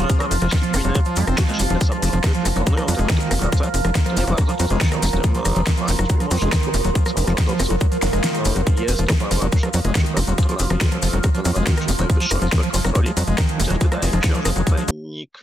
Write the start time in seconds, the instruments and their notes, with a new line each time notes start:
Already playing: synth drone F3 F4
0.09 acid bass F3, kick, closed hi-hat, maracas
0.20 acid bass F3, cross-stick, closed hi-hat, maracas
0.31 analog synth bass F1, open hi-hat, maracas
0.41 analog synth bass F1, acid bass F3, cross-stick, closed hi-hat, maracas
0.52 acid bass D#3, kick, snare, closed hi-hat, maracas
0.63 acid bass F3, closed hi-hat, maracas
0.74 analog synth bass F1, acid bass F4, cross-stick, open hi-hat, maracas
0.84 analog synth bass F1, acid bass F#3, closed hi-hat, maracas
0.95 acid bass F#3, kick, cross-stick, closed hi-hat, maracas
1.05 acid bass F3, closed hi-hat, maracas
1.16 analog synth bass F2, acid bass G#3, open hi-hat, maracas
1.27 analog synth bass F1, acid bass C4, cross-stick, closed hi-hat, maracas
1.38 acid bass F#4, kick, snare, closed hi-hat, maracas
1.49 acid bass G#3, cross-stick, closed hi-hat, maracas
1.59 analog synth bass F1, acid bass F3, open hi-hat, maracas
1.70 analog synth bass D#1, acid bass F3, closed hi-hat, maracas
1.81 synth drone A#4, kick, closed hi-hat, maracas
1.92 acid bass F3, cross-stick, closed hi-hat, maracas
2.02 analog synth bass F1, open hi-hat, maracas
2.13 analog synth bass F1, acid bass F3, closed hi-hat, maracas
2.24 acid bass D#3, kick, cross-stick, snare, closed hi-hat, maracas
2.34 acid bass F3, closed hi-hat, maracas
2.45 analog synth bass F1, acid bass F4, cross-stick, open hi-hat, maracas
2.56 analog synth bass F1, acid bass F#3, closed hi-hat, maracas
2.67 acid bass F#3, kick, closed hi-hat, maracas
2.77 acid bass F3, cross-stick, closed hi-hat, maracas
2.88 analog synth bass F2, acid bass F#3, open hi-hat, maracas
2.99 analog synth bass F1, acid bass G#3, cross-stick, closed hi-hat, maracas
3.09 acid bass D#3, kick, snare, closed hi-hat, maracas
3.20 closed hi-hat, maracas
3.31 analog synth bass F1, acid bass F4, cross-stick, open hi-hat, maracas
3.42 analog synth bass D#1, acid bass F#3, closed hi-hat, maracas
3.52 acid bass F3, kick, cross-stick, closed hi-hat, maracas
3.63 acid bass F3, closed hi-hat, maracas
3.74 analog synth bass F1, open hi-hat, maracas
3.85 analog synth bass F1, acid bass F3, cross-stick, closed hi-hat, maracas
3.95 acid bass D#3, kick, snare, closed hi-hat, maracas
4.05 acid bass F3, cross-stick, closed hi-hat, maracas
4.17 analog synth bass F1, acid bass F4, open hi-hat, maracas
4.27 analog synth bass F1, acid bass F#3, closed hi-hat, maracas
4.38 acid bass F#3, kick, cross-stick, closed hi-hat, maracas
4.49 acid bass F3, closed hi-hat, maracas
4.59 analog synth bass F2, acid bass F#3, cross-stick, open hi-hat, maracas
4.70 analog synth bass F1, acid bass G#3, closed hi-hat, maracas
4.81 acid bass D#3, kick, snare, closed hi-hat, maracas
4.92 cross-stick, closed hi-hat, maracas
5.02 analog synth bass F1, acid bass F4, open hi-hat, maracas
5.13 analog synth bass D#1, acid bass F#3, cross-stick, closed hi-hat, maracas
5.24 acid bass F3, kick, closed hi-hat, maracas
5.35 acid bass F3, closed hi-hat, maracas
5.45 analog synth bass F1, cross-stick, open hi-hat, maracas
5.56 analog synth bass F1, acid bass F3, closed hi-hat, maracas
5.67 acid bass D#3, kick, cross-stick, snare, closed hi-hat, maracas
5.77 acid bass F3, closed hi-hat, maracas
5.88 analog synth bass F1, acid bass F4, open hi-hat, maracas
5.99 analog synth bass F1, acid bass F#3, cross-stick, closed hi-hat, maracas
6.09 acid bass F#3, kick, closed hi-hat, maracas
6.20 acid bass F3, cross-stick, closed hi-hat, maracas
6.31 analog synth bass F2, acid bass F#3, open hi-hat, maracas
6.42 analog synth bass F1, acid bass G#3, closed hi-hat, maracas
6.52 acid bass D#3, kick, cross-stick, snare, closed hi-hat, maracas
6.63 closed hi-hat, maracas
6.74 analog synth bass F1, acid bass F4, cross-stick, open hi-hat, maracas
6.84 analog synth bass D#1, acid bass F#3, closed hi-hat, maracas
6.95 acid bass F3, kick, closed hi-hat, maracas
7.05 acid bass F3, cross-stick, closed hi-hat, maracas
7.17 analog synth bass F1, open hi-hat, maracas
7.27 analog synth bass F1, acid bass F3, cross-stick, closed hi-hat, maracas
7.38 acid bass D#3, kick, snare, closed hi-hat, maracas
7.49 acid bass F3, closed hi-hat, maracas
7.60 analog synth bass F1, acid bass F4, cross-stick, open hi-hat, maracas
7.70 analog synth bass F1, acid bass F#3, closed hi-hat, maracas
7.81 acid bass F#3, kick, cross-stick, closed hi-hat, swell, maracas
7.92 acid bass F3, closed hi-hat, maracas
8.02 analog synth bass F1, acid bass F#3, snare, open hi-hat, zap, maracas
8.13 analog synth bass F1, acid bass G#3, cross-stick, closed hi-hat, maracas
8.24 acid bass D#3, snare, closed hi-hat, maracas
8.35 cross-stick, closed hi-hat, maracas
8.45 analog synth bass F1, acid bass F4, open hi-hat, maracas
8.56 analog synth bass F1, acid bass F#3, closed hi-hat, maracas
8.67 acid bass F3, synth drone F3 F4, kick, closed hi-hat, maracas
8.77 acid bass F3, cross-stick, closed hi-hat, maracas
8.88 analog synth bass F1, open hi-hat, maracas
8.99 analog synth bass F1, acid bass F3, closed hi-hat, maracas
9.10 acid bass D#3, kick, cross-stick, snare, closed hi-hat, maracas
9.20 acid bass F3, closed hi-hat, maracas
9.31 analog synth bass F1, acid bass F3, cross-stick, open hi-hat, maracas
9.42 analog synth bass F1, acid bass F#3, closed hi-hat, maracas
9.52 acid bass F#3, kick, closed hi-hat, maracas
9.63 acid bass F3, cross-stick, closed hi-hat, maracas
9.73 analog synth bass F2, acid bass F#3, open hi-hat, maracas
9.84 analog synth bass F1, acid bass G#3, cross-stick, closed hi-hat, maracas
9.95 acid bass D#3, kick, snare, closed hi-hat, maracas
10.06 closed hi-hat, maracas
10.17 analog synth bass F1, acid bass F4, cross-stick, open hi-hat, maracas
10.27 analog synth bass D#1, acid bass F#3, closed hi-hat, maracas
10.38 acid bass F3, kick, cross-stick, closed hi-hat, maracas
10.49 acid bass F3, closed hi-hat, maracas
10.59 analog synth bass F1, open hi-hat, maracas
10.70 analog synth bass F1, acid bass F3, cross-stick, closed hi-hat, maracas
10.81 acid bass D#3, kick, snare, closed hi-hat, maracas
10.91 acid bass F3, cross-stick, closed hi-hat, maracas
11.02 analog synth bass F1, acid bass F3, open hi-hat, maracas
11.13 analog synth bass F1, acid bass F#3, closed hi-hat, maracas
11.23 acid bass F#3, kick, cross-stick, closed hi-hat, maracas
11.35 acid bass F3, closed hi-hat, maracas
11.45 analog synth bass F2, acid bass F#3, cross-stick, open hi-hat, maracas
11.55 analog synth bass F1, acid bass G#3, closed hi-hat, maracas
11.67 acid bass D#3, kick, snare, closed hi-hat, maracas
11.77 cross-stick, closed hi-hat, maracas
11.88 analog synth bass F1, acid bass F4, open hi-hat, maracas
11.98 analog synth bass D#1, acid bass F#3, cross-stick, closed hi-hat, maracas
12.10 acid bass F3, synth drone G#3, kick, closed hi-hat, maracas
12.20 acid bass F3, closed hi-hat, maracas
12.31 analog synth bass F1, cross-stick, open hi-hat, maracas
12.42 analog synth bass F1, acid bass F3, closed hi-hat, maracas
12.52 acid bass D#3, kick, cross-stick, snare, closed hi-hat, maracas
12.63 acid bass F3, closed hi-hat, maracas
12.74 analog synth bass F1, acid bass F3, open hi-hat, maracas
12.85 analog synth bass F1, acid bass F#3, cross-stick, closed hi-hat, maracas
12.95 acid bass F#3, kick, closed hi-hat, maracas
13.06 acid bass F3, cross-stick, closed hi-hat, maracas
13.17 analog synth bass F2, acid bass F#3, open hi-hat, maracas
13.27 analog synth bass F1, acid bass G#3, closed hi-hat, maracas
13.38 acid bass D#3, kick, cross-stick, snare, closed hi-hat, maracas
13.48 closed hi-hat, maracas
13.60 analog synth bass F1, acid bass F4, cross-stick, open hi-hat, maracas
13.70 analog synth bass D#1, acid bass F#3, closed hi-hat, maracas
13.81 acid bass F3, kick, closed hi-hat, maracas
13.92 acid bass F3, cross-stick, closed hi-hat, maracas
14.02 analog synth bass F1, open hi-hat, maracas
14.12 analog synth bass F1, acid bass F3, cross-stick, closed hi-hat, maracas
14.24 acid bass D#3, kick, snare, closed hi-hat, maracas
14.35 acid bass F3, closed hi-hat, maracas
14.45 analog synth bass F1, acid bass F3, cross-stick, open hi-hat, maracas
14.56 analog synth bass F1, acid bass F#3, closed hi-hat, maracas
14.67 acid bass F#3, kick, cross-stick, closed hi-hat, maracas
14.77 acid bass F3, closed hi-hat, maracas